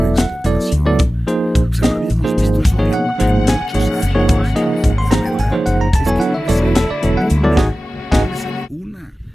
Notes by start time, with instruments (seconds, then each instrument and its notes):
Already playing: fretless electric bass E1, tine electric piano F#3 B3 E4 A4 D5 E5
0.17 tine electric piano F#5, snare, closed hi-hat
0.31 muted fretless electric bass stroke
0.44 fretless electric bass E1, tine electric piano F#3 B3 E4 A4 D5, closed hi-hat
0.72 fretless electric bass D2, closed hi-hat
0.86 tine electric piano F#3 B3 E4 A4 D5
0.99 fretless electric bass A#1, kick, closed hi-hat
1.27 tine electric piano F3 A#3 D#4 G#4 C5, closed hi-hat
1.55 fretless electric bass A#1, kick, closed hi-hat
1.82 tine electric piano F3 A#3 D#4 G#4 D#5, snare, closed hi-hat
1.97 muted fretless electric bass stroke
2.10 fretless electric bass A#1, closed hi-hat
2.24 tine electric piano F3 A#3 D#4 G#4 C5
2.37 fretless electric bass G#1, closed hi-hat
2.64 fretless electric bass G#1, string section C#3 G#3 A#3 F#5, kick, closed hi-hat
2.78 tine electric piano F3 A#3 D#4 G#4 C#5
2.93 tine electric piano F#5, closed hi-hat
3.18 fretless electric bass G#1, tine electric piano F3 A#3 D#4 G#4 C5, closed hi-hat
3.47 tine electric piano G#5, snare, closed hi-hat
3.62 muted fretless electric bass stroke
3.74 fretless electric bass G#1, tine electric piano F3 A#3 D#4 G#4 C#5, closed hi-hat
4.02 fretless electric bass F#1, closed hi-hat
4.15 tine electric piano F3 A#3 D#4 G#4 C#5
4.29 fretless electric bass G#1, kick, closed hi-hat
4.55 tine electric piano F3 A#3 D#4 G#4 D#5, closed hi-hat
4.84 fretless electric bass G#1, kick, closed hi-hat
4.98 tine electric piano C6
5.11 tine electric piano F3 A#3 D#4 G#4 C5 A#5, snare, closed hi-hat
5.26 tine electric piano G5, muted fretless electric bass stroke
5.39 fretless electric bass G#1, tine electric piano G#5, closed hi-hat
5.52 tine electric piano F3 A#3 D#4 G#4 C5 C#5
5.66 fretless electric bass F#1, tine electric piano F#5, closed hi-hat
5.81 tine electric piano A#5
5.93 fretless electric bass E1, string section D3 F#3 A3 E4, tine electric piano A5, kick, closed hi-hat
6.06 tine electric piano F#3 B3 E4 A4 C#5 G#5
6.20 tine electric piano F#5, closed hi-hat
6.34 tine electric piano E5
6.48 fretless electric bass E1, tine electric piano F#3 B3 E4 A4 C#5 D5, closed hi-hat
6.62 tine electric piano F#4
6.75 tine electric piano A4, snare, closed hi-hat
6.91 tine electric piano D5, muted fretless electric bass stroke
7.02 fretless electric bass E1, tine electric piano F#3 B3 E4 A4 C#5, closed hi-hat
7.17 tine electric piano F#5
7.30 fretless electric bass D2, closed hi-hat
7.43 tine electric piano F#3 B3 E4 A4 D5
7.57 fretless electric bass G#1, string section C#3 G#3 A#3 F#4, tine electric piano D#4 F#4 G#4 D#5 F#5 G#5, kick, snare
8.12 fretless electric bass G#1, tine electric piano D#4 F#4 G#4 D#5 F#5 G#5, kick, snare